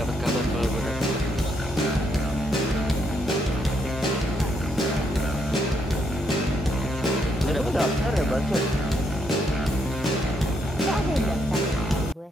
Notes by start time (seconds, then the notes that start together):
0.06 G1
0.25 G1, snare, open hi-hat
0.44 G1, kick
0.63 C2, kick, open hi-hat
0.81 C3
1.01 C2, snare, open hi-hat
1.19 A#1, kick
1.38 G1, kick, open hi-hat
1.56 F1
1.76 D2, snare, open hi-hat
1.95 G1, kick
2.14 D2, kick, open hi-hat
2.33 D2
2.52 C2, snare, open hi-hat
2.71 D2, kick
2.90 G1, kick, open hi-hat
3.08 G1
3.27 G1, snare, open hi-hat
3.46 B1, kick
3.65 C2, kick, open hi-hat
3.84 C3
4.02 C2, snare, open hi-hat
4.21 A#1, kick
4.40 G1, kick, open hi-hat
4.58 F1
4.77 D2, snare, open hi-hat
4.97 G1, kick
5.15 D2, kick, open hi-hat
5.34 D2
5.52 C2, snare, open hi-hat
5.72 F1, kick
5.90 G1, kick, open hi-hat
6.09 G1
6.29 G1, snare, open hi-hat
6.47 G1, kick
6.66 C2, kick, open hi-hat
6.84 C3
7.02 C2, snare, open hi-hat
7.22 A#1, kick
7.41 G1, kick, open hi-hat
7.60 F1
7.78 D2, snare, open hi-hat
7.98 C#2, kick
8.17 D2, kick, open hi-hat
8.34 D2
8.53 C2, snare, open hi-hat
8.73 D2, kick
8.91 G1, kick, open hi-hat
9.09 G1
9.29 G1, snare, open hi-hat
9.48 D2, kick
9.66 C2, kick, open hi-hat
9.85 C3
10.03 C2, snare, open hi-hat
10.22 A#1, kick
10.41 G1, kick, open hi-hat
10.60 F1
10.78 D2, snare, open hi-hat
10.97 G1, kick
11.16 D2, kick, open hi-hat
11.34 D2
11.53 C2, snare, open hi-hat
11.72 A1, kick
11.91 G1, kick, open hi-hat
12.09 G1